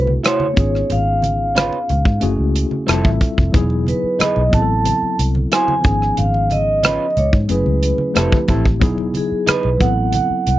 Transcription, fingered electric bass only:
0.00 0.17 C2 medium
0.57 0.82 G#1 medium
0.91 1.69 G#1 medium
1.90 2.02 C#2 medium
2.06 2.18 G#2 medium
2.23 2.35 F#1 medium
2.39 2.64 C#2 medium
2.89 3.01 F1 medium
3.05 3.17 A1 medium
3.38 3.50 F1 medium
3.54 3.92 E1 loud
4.04 muted fingered electric bass stroke soft
4.20 muted fingered electric bass stroke soft
4.37 4.49 B1 medium
4.53 4.91 A1 medium
5.03 muted fingered electric bass stroke soft
5.19 5.44 C2 medium
5.85 6.10 G#1 medium
6.19 6.97 G#1 medium
7.17 7.29 C#2 medium
7.33 7.46 G#2 medium
7.50 7.62 F#1 medium
7.66 7.91 C#2 medium
8.16 8.28 F1 medium
8.49 8.82 A1 medium
8.82 9.19 E1 loud
9.32 muted fingered electric bass stroke soft
9.48 muted fingered electric bass stroke soft
9.65 9.77 B1 medium
9.81 10.18 A1 medium
10.31 muted fingered electric bass stroke soft
10.47 10.59 C2 medium

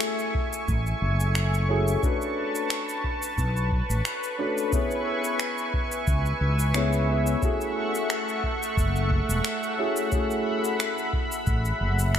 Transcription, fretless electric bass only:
0.68 0.92 A1 medium
1.02 1.95 F#1 medium
3.38 3.81 B1 medium
3.90 4.00 A1 medium
6.07 6.32 C#2 medium
6.41 7.35 C#2 medium
8.77 9.20 F#1 medium
9.29 9.40 E1 medium
11.47 11.71 A1 medium
11.81 12.19 F#1 medium

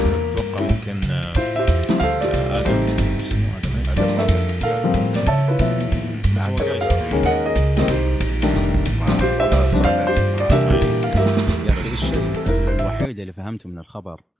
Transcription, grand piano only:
0.00 0.54 A#3 medium
0.58 0.69 G3 medium
0.58 0.69 A3 medium
0.58 0.69 C#4 medium
0.58 0.70 E4 medium
1.36 1.88 E4 medium
1.36 1.98 F4 medium
1.36 1.55 C5 medium
1.56 2.19 G4 medium
1.56 2.02 C5 medium
1.56 1.97 E5 medium
1.89 2.00 F3 medium
1.89 2.00 G3 medium
1.89 2.00 C4 medium
1.89 2.00 E4 medium
2.00 2.63 A4 medium
2.00 2.63 C5 medium
2.00 2.20 F5 loud
2.21 2.65 F4 medium
2.21 2.64 G4 medium
2.21 2.51 D5 medium
2.52 2.64 D5 medium
2.65 3.31 G3 medium
2.65 3.32 A3 medium
2.65 3.32 C4 medium
2.65 3.32 D#4 medium
2.65 3.29 G4 medium
2.65 2.96 C5 medium
3.97 4.46 F3 medium
3.97 4.46 G3 soft
3.97 4.47 A#3 soft
3.97 4.47 D4 medium
3.97 4.59 F4 medium
3.97 4.18 A#4 medium
3.97 4.17 D5 medium
4.19 4.62 A4 medium
4.19 4.63 A#4 medium
4.19 4.49 E5 medium
4.63 5.24 A4 medium
4.63 5.24 A#4 medium
4.63 5.13 F5 medium
4.84 5.25 F3 medium
4.84 5.25 G3 medium
4.84 5.26 A#3 medium
4.84 5.26 C4 medium
5.16 5.28 D5 medium
5.27 5.89 C#5 medium
5.27 5.60 E5 medium
5.27 5.49 A5 loud
5.48 6.11 E4 medium
5.48 6.10 F4 medium
5.48 5.79 B4 medium
5.61 6.10 F3 soft
5.61 6.10 A3 medium
5.61 6.10 B3 medium
5.61 6.10 E5 medium
6.60 6.80 G#4 medium
6.60 6.80 A#4 medium
6.60 6.80 C#5 medium
6.81 7.42 G#4 medium
6.81 7.25 A#4 medium
6.81 7.26 F5 medium
7.11 7.53 D#3 medium
7.11 7.54 G#3 medium
7.11 7.54 A#3 medium
7.11 7.54 C#4 medium
7.26 7.45 A#4 medium
7.26 7.44 D#5 medium
7.26 7.44 F#5 loud
7.46 7.87 G#4 medium
7.46 7.87 A#4 medium
7.46 7.78 D#5 medium
7.76 7.87 D#3 medium
7.76 7.87 G3 medium
7.76 7.88 A#3 medium
7.76 7.88 C4 medium
7.76 7.89 D#5 medium
7.90 8.51 D#4 medium
7.90 8.51 G4 medium
7.90 8.20 C5 medium
8.43 8.84 D#3 medium
8.43 8.84 G3 medium
8.43 8.85 A3 medium
8.43 8.85 D4 medium
9.07 9.18 F3 medium
9.07 9.18 G3 medium
9.07 9.18 C4 medium
9.07 9.19 D4 medium
9.21 9.82 F4 medium
9.21 9.40 G4 medium
9.21 9.40 C5 medium
9.40 10.02 G4 medium
9.40 9.85 C5 medium
9.40 9.81 E5 loud
9.73 10.15 F3 medium
9.73 10.15 G3 medium
9.73 10.16 C4 medium
9.73 10.16 D4 medium
9.85 10.05 C5 medium
9.85 10.39 D5 medium
9.85 10.06 F5 loud
10.07 10.48 F4 medium
10.07 10.48 G4 medium
10.07 10.36 C5 loud
10.40 10.51 D5 loud
10.50 11.41 E3 medium
10.50 11.41 G3 medium
10.50 10.72 A#3 medium
10.50 11.42 D4 medium
10.50 10.71 G4 medium
10.50 11.12 A#4 medium
10.50 10.72 E5 loud
10.72 11.33 A#3 medium
10.72 11.34 E4 medium
10.72 11.02 G4 loud
11.04 11.14 F5 medium
11.17 11.78 G4 medium
11.17 11.78 A#4 medium
11.17 11.66 E5 medium
12.02 12.44 E3 medium
12.02 12.44 G3 soft
12.02 12.44 A3 medium
12.02 12.44 C4 medium
12.15 12.36 G4 medium
12.36 12.46 A4 medium
12.48 13.05 E4 medium
12.48 12.68 A#4 medium
12.67 12.78 C5 medium
12.79 12.98 E5 medium
12.99 13.05 C#3 soft
12.99 13.05 F3 soft
12.99 13.05 G#3 soft
12.99 13.05 D#4 medium
12.99 13.05 D5 medium

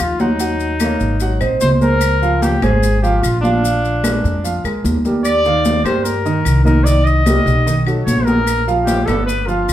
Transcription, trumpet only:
0.00 0.21 F4 medium
0.20 1.41 D#4 medium
1.61 1.70 C5 medium
1.82 2.44 A#4 loud
2.42 2.64 G4 medium
2.63 3.01 G#4 medium
3.02 3.23 G4 medium
3.22 3.40 F4 medium
3.41 4.59 D4 medium
5.24 5.81 D5 loud
5.85 6.05 C5 medium
6.04 6.64 A#4 medium
6.65 6.85 A#4 medium
6.84 7.06 D5 loud
7.05 7.86 D#5 loud
8.04 8.26 C#5 medium
8.25 8.66 A#4 loud
8.86 9.07 G4 medium
9.06 9.25 A4 medium
9.26 9.48 B4 medium
9.46 9.73 F4 medium

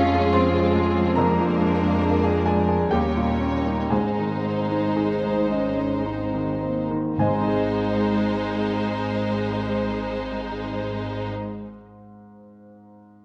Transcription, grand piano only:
0.00 1.14 F2 medium
0.00 0.56 F3 soft
0.00 0.76 G#3 soft
0.00 0.35 F4 soft
0.00 0.15 G#4 soft
0.00 0.28 C#5 medium
0.00 0.25 F5 soft
0.00 0.28 C#6 medium
0.15 0.46 G#4 soft
0.33 0.67 F4 soft
0.33 1.12 C5 medium
0.33 1.12 C6 medium
0.56 0.88 F3 soft
0.76 1.08 G#3 soft
0.98 1.17 F3 soft
1.15 2.88 F2 soft
1.15 2.01 A#4 soft
1.15 2.41 A#5 medium
1.40 1.72 F3 soft
1.62 1.94 G#3 soft
1.82 2.15 D4 soft
2.03 2.37 A#4 soft
2.24 2.45 G#4 soft
2.45 2.67 G#4 soft
2.45 2.82 D5 soft
2.45 2.88 G#5 soft
2.69 2.91 G#4 soft
2.91 3.88 D#2 soft
2.91 3.87 G4 soft
2.91 3.86 G5 medium
3.17 3.55 A#2 soft
3.40 3.80 C#4 soft
3.66 3.91 D#4 soft
3.90 7.14 G#2 soft
3.90 4.95 G#4 soft
3.90 6.56 G#5 soft
4.19 4.59 D#3 soft
4.45 4.86 C4 soft
4.70 5.12 D#4 soft
4.96 5.39 G#4 soft
5.23 5.66 C5 soft
5.51 5.94 D#5 soft
5.78 6.21 C5 soft
6.06 6.50 D#4 soft
6.34 6.79 D#3 soft
6.62 7.07 C4 soft
6.91 7.18 D#3 soft
7.19 11.41 G#2 soft
7.19 11.41 C5 soft
7.19 7.54 D#5 soft
7.19 11.40 G#5 soft
7.27 11.47 G#3 soft
7.34 11.55 C4 soft
7.42 11.62 D#4 soft
7.48 11.68 G#4 soft
7.55 11.76 D#5 soft

